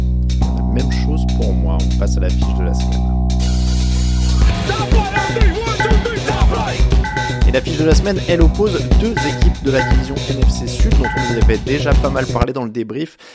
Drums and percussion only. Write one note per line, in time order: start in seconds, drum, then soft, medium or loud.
0.30 closed hi-hat medium
0.42 closed hi-hat medium
0.79 closed hi-hat medium
0.92 closed hi-hat medium
1.29 closed hi-hat medium
1.42 closed hi-hat medium
1.80 closed hi-hat medium
1.91 closed hi-hat medium
2.29 closed hi-hat medium
2.42 closed hi-hat medium
2.80 closed hi-hat medium
2.92 closed hi-hat medium
3.30 closed hi-hat medium
3.42 closed hi-hat medium
3.80 closed hi-hat medium
3.91 closed hi-hat medium
4.29 closed hi-hat medium
4.41 kick loud
4.41 closed hi-hat medium
4.41 crash medium
4.54 closed hi-hat medium
4.66 open hi-hat loud
4.79 closed hi-hat medium
4.92 kick loud
4.92 snare loud
4.92 closed hi-hat medium
5.05 closed hi-hat medium
5.16 open hi-hat loud
5.16 high woodblock medium
5.30 closed hi-hat medium
5.41 kick loud
5.41 closed hi-hat medium
5.55 closed hi-hat medium
5.67 open hi-hat loud
5.79 closed hi-hat medium
5.79 high woodblock medium
5.91 kick loud
5.91 snare loud
5.91 closed hi-hat medium
6.05 closed hi-hat medium
6.16 open hi-hat loud
6.29 closed hi-hat medium
6.40 kick loud
6.40 closed hi-hat medium
6.54 closed hi-hat medium
6.67 open hi-hat loud
6.80 kick medium
6.80 closed hi-hat medium
6.91 kick loud
6.91 snare loud
6.91 closed hi-hat medium
7.04 closed hi-hat medium
7.04 high woodblock medium
7.17 open hi-hat loud
7.17 high woodblock medium
7.29 closed hi-hat medium
7.41 kick loud
7.41 closed hi-hat medium
7.54 snare soft
7.54 closed hi-hat medium
7.67 open hi-hat loud
7.79 closed hi-hat medium
7.92 kick loud
7.92 snare loud
7.92 closed hi-hat medium
8.05 closed hi-hat medium
8.16 open hi-hat loud
8.29 closed hi-hat medium
8.41 kick loud
8.41 closed hi-hat medium
8.54 closed hi-hat medium
8.66 open hi-hat loud
8.79 closed hi-hat medium
8.91 kick loud
8.91 snare loud
8.91 closed hi-hat medium
9.05 closed hi-hat medium
9.17 open hi-hat loud
9.17 high woodblock medium
9.29 closed hi-hat medium
9.41 kick loud
9.41 closed hi-hat medium
9.55 closed hi-hat medium
9.66 open hi-hat loud
9.79 closed hi-hat medium
9.79 high woodblock medium
9.91 kick loud
9.91 snare loud
9.91 closed hi-hat medium
10.05 closed hi-hat soft
10.16 open hi-hat loud
10.30 closed hi-hat medium
10.42 kick loud
10.42 closed hi-hat medium
10.55 closed hi-hat medium
10.67 open hi-hat loud
10.80 kick medium
10.80 closed hi-hat medium
10.91 kick loud
10.91 snare loud
10.91 closed hi-hat medium
11.04 closed hi-hat medium
11.04 high woodblock medium
11.17 open hi-hat loud
11.17 high woodblock medium
11.30 closed hi-hat medium
11.41 kick loud
11.41 closed hi-hat medium
11.54 snare soft
11.54 closed hi-hat medium
11.67 open hi-hat loud
11.80 closed hi-hat soft
11.92 kick loud
11.92 snare loud
11.92 closed hi-hat medium
12.04 closed hi-hat medium
12.16 open hi-hat loud
12.29 closed hi-hat soft